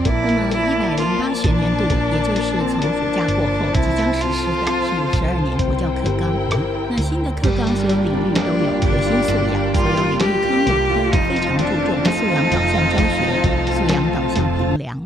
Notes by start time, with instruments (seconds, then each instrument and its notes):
Already playing: string section D5
0.04 fingered electric bass A#1, string section F3 A#4 A5, grand piano A#3, cello E4, kick, closed hi-hat
0.29 closed hi-hat
0.51 grand piano A#3, cello E4, closed hi-hat
0.98 grand piano A#3, cello F4, closed hi-hat
1.44 fingered electric bass A#1, cello D4, kick, closed hi-hat
1.90 fingered electric bass A#1, grand piano A#3, kick, closed hi-hat
2.36 grand piano A#3, closed hi-hat
2.60 cello C4
2.82 grand piano A#3, cello D4, closed hi-hat
3.28 fingered electric bass G1, closed hi-hat
3.74 fingered electric bass C2, grand piano C4, cello E4, string section A4 C5, kick, closed hi-hat
3.98 closed hi-hat
4.21 grand piano C4, cello F4, closed hi-hat
4.67 grand piano C4, cross-stick, closed hi-hat
5.13 fingered electric bass C2, kick, closed hi-hat
5.59 fingered electric bass C2, grand piano C4, string section E4 A#4 G5, kick, closed hi-hat
6.04 fingered electric bass G1, grand piano G4, closed hi-hat
6.51 grand piano A#4, cross-stick, closed hi-hat
6.97 fingered electric bass D2, closed hi-hat
7.43 fingered electric bass G1, steel-string acoustic guitar G3, grand piano G3, string section F4 A#4 D5 G5, kick, closed hi-hat, crash
7.67 grand piano G3, steel-string acoustic guitar D4, closed hi-hat
7.89 grand piano G3, steel-string acoustic guitar A#3, closed hi-hat
8.13 grand piano G3, steel-string acoustic guitar D4
8.35 grand piano G3, steel-string acoustic guitar A#3, cello D4, snare, closed hi-hat
8.59 grand piano G3, steel-string acoustic guitar F4
8.82 fingered electric bass G1, grand piano G3, steel-string acoustic guitar D4, cello D4, kick, closed hi-hat
9.05 grand piano G3, steel-string acoustic guitar F4
9.28 fingered electric bass G1, steel-string acoustic guitar G3, grand piano D4, closed hi-hat
9.51 grand piano G3, steel-string acoustic guitar D4
9.74 grand piano G3, steel-string acoustic guitar A#3, cello F4, kick, closed hi-hat
9.97 grand piano G3, steel-string acoustic guitar D4, closed hi-hat
10.20 grand piano G3, steel-string acoustic guitar A#3, cello G4, snare, closed hi-hat
10.44 grand piano G3, steel-string acoustic guitar F4
10.67 fingered electric bass C2, grand piano G3, steel-string acoustic guitar D4, snare, closed hi-hat
10.90 grand piano G3, steel-string acoustic guitar F4
11.13 fingered electric bass F1, steel-string acoustic guitar F2, grand piano F3, cello D#4, string section C5 F5 A5, kick, closed hi-hat
11.36 steel-string acoustic guitar C4, grand piano C4, closed hi-hat
11.59 grand piano F3, steel-string acoustic guitar A3, cello D4, closed hi-hat
11.82 grand piano C4, steel-string acoustic guitar C4
12.05 grand piano F3, steel-string acoustic guitar A3, cello D#4, snare, closed hi-hat
12.29 grand piano C4, steel-string acoustic guitar F4
12.51 fingered electric bass F1, grand piano F3, steel-string acoustic guitar C4, closed hi-hat
12.75 grand piano C4, steel-string acoustic guitar F4
12.98 steel-string acoustic guitar F2, grand piano F3, kick, closed hi-hat
13.21 steel-string acoustic guitar C4, grand piano C4
13.44 fingered electric bass C2, grand piano F3, steel-string acoustic guitar A3, kick, closed hi-hat
13.67 steel-string acoustic guitar C4, grand piano C4, closed hi-hat
13.89 grand piano F3, steel-string acoustic guitar A3, snare, closed hi-hat
14.13 grand piano C4, steel-string acoustic guitar F4
14.36 fingered electric bass F1, grand piano F3, steel-string acoustic guitar C4, snare, closed hi-hat
14.59 grand piano C4, steel-string acoustic guitar F4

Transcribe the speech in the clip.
那么一百零八学年度，也就是从暑假过后即将实施的是十二年国教课纲。嗯那新的课纲所有领域都有核心素养，所有领域科目都非常注重素养导向教学、素养导向评量。